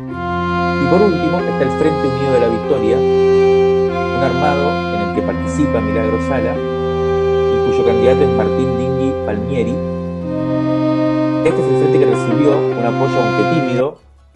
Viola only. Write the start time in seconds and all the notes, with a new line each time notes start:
0.11 F4
1.39 G#4
2.63 G4
3.92 F4
5.19 C4
6.54 G4
10.25 D#4
11.50 G4
12.13 F4
12.31 D#4
12.53 G4
12.71 F4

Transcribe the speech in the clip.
Y por último está el Frente Unido de la Victoria, un armado en el que participa Milagro Sala y cuyo candidato es Martín Dingui Palmieri. Este es el frente que recibió un apoyo, aunque tímido,